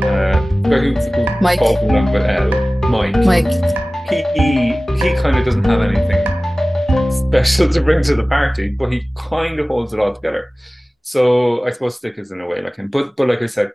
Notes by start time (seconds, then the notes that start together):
Already playing: C2 G4 D#5
0.02 C5, calabash click
0.33 G4 A5, calabash thump
0.50 G2
0.64 A#1 A#3 A#4
0.96 F2 D5
1.13 D5, calabash thump, calabash click
1.27 A#1, calabash click
1.45 A5
1.58 D5 D#5
1.75 D5
1.89 C2 C4, calabash thump
2.07 D#5, calabash click
2.20 D#5
2.38 C2 G4
2.52 C5, calabash click
2.83 G4 A5, calabash thump
3.01 G2
3.14 A#1 A#3 A#4
3.45 F2 D5
3.63 D5, calabash thump, calabash click
3.76 F2, calabash click
3.94 A5
4.08 D5 D#5
4.25 D5
4.39 C2 C4, calabash thump, calabash click
4.56 D#5, calabash click
4.70 D#5
4.88 C2 G4
5.01 C5, calabash click
5.33 G4 A5, calabash thump, calabash click
5.50 G2, calabash click
5.64 A#1 A#3 A#4, calabash click
5.95 F2 D5, calabash click
6.12 D5, calabash thump
6.26 F2, calabash click
6.44 A5
6.58 D5 D#5, calabash click
6.75 D5
6.89 C2 C4 C5, calabash thump
6.97 C6